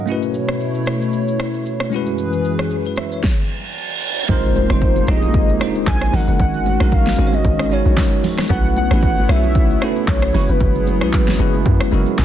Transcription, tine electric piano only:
Already playing: D#5
0.06 A3 C#4 E4
0.10 F#4 B4
1.90 G#3 C#4 E4
1.95 F#4 B4
2.86 B4
2.98 E5
3.13 C#5
4.28 G#3 C4 D#4 F4 A#4
4.69 G#3 C4 D#4 F4 C5
5.07 G#3 C4 D#4 F4 G4
5.16 G#4
5.60 G#3 C4 D4 F4 C5
5.67 D#4
6.13 G#3 C#4 D#4 F#4 A#4
6.80 G#3 C#4 D#4 F#4 A#4
7.18 G#3 C#4 D#4 F#4 C5
7.27 C#5
7.70 G#3 C#4 D#4 F#4 C#5
8.49 A3 C#4 E4 F#4 B4
8.90 A3 C#4 E4 F#4 B4
9.28 A3 C#4 D#4 F#4 C#5
9.36 E4
9.81 A3 C#4 E4 F#4 A4
10.34 G#3 C#4 E4 F#4 B4
11.01 G#3 C#4 E4 F#4 B4
11.39 G#3 C#4 E4 F#4 B4
11.92 G#3 C#4 E4 F#4 A#4 E5
12.19 G#5

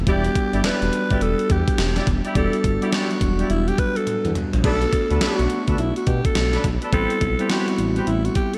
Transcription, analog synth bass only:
0.07 E1
0.53 G1
0.64 E1
0.82 E1
1.11 G1
1.21 E1
1.50 E2
1.78 E1
2.07 E1
2.35 E1
2.64 G1
3.21 E1
3.50 E1
4.25 E2
4.53 A#1
4.64 B1
5.11 D2
5.21 B1
5.39 B1
5.68 D2
5.78 B1
6.07 B2
6.35 B1
6.64 B1
6.93 A1
7.21 B1
7.78 A1
8.07 A1

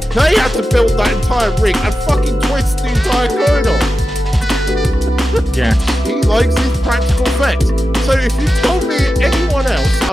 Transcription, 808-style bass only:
Already playing: D1
0.88 E1
1.05 D1
2.09 G1
3.64 A1
3.81 G1
4.85 C2
6.40 D2
6.57 C2
7.61 A1
9.16 B1
9.33 A1

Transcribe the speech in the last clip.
They had to build that entire rig and fucking twist the entire corridor. Yes. He likes his practical effects. So if you told me anyone else, I